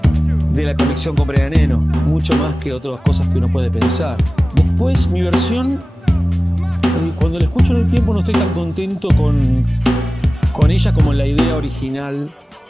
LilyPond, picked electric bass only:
\new Staff \with { instrumentName = "Picked electric bass" } { \clef bass \time 4/4 \key bes \dorian \tempo 4 = 79 ees,2 ees,2 | f,2 f,2 | f,2 f,2 | bes,,2 bes,,2 | }